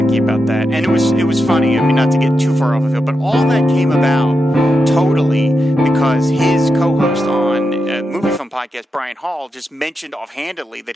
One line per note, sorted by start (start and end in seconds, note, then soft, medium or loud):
0.00 0.85 A2 medium
0.00 0.86 G3 medium
0.00 0.87 C4 medium
0.00 0.87 E4 medium
0.86 1.46 A2 medium
0.86 1.47 G3 medium
0.86 1.48 C4 medium
0.86 1.48 E4 medium
1.47 1.78 A2 medium
1.47 1.78 G3 medium
1.47 1.79 C4 medium
1.47 1.79 E4 medium
1.78 3.32 D3 medium
1.78 3.32 C4 medium
1.78 3.33 F4 medium
1.78 3.34 A4 medium
3.32 3.92 D3 medium
3.32 3.93 C4 medium
3.32 3.94 F4 medium
3.32 3.94 A4 medium
3.92 4.54 D3 medium
3.92 4.55 C4 medium
3.92 4.56 F4 medium
3.92 4.57 A4 medium
4.54 5.76 D3 medium
4.54 5.77 C4 medium
4.54 5.77 E4 medium
4.54 5.78 A4 medium
5.77 6.38 D3 medium
5.77 6.39 C4 medium
5.77 6.38 E4 medium
5.77 6.39 A4 medium
6.38 7.06 D3 medium
6.38 7.00 C4 medium
6.38 7.00 E4 medium
6.38 7.01 A4 medium
6.99 8.22 G3 medium
6.99 8.22 D4 medium
6.99 8.23 F4 medium
6.99 8.25 C5 medium
8.23 8.39 G3 medium
8.23 8.39 D4 medium
8.23 8.39 F4 medium
8.23 8.39 C5 medium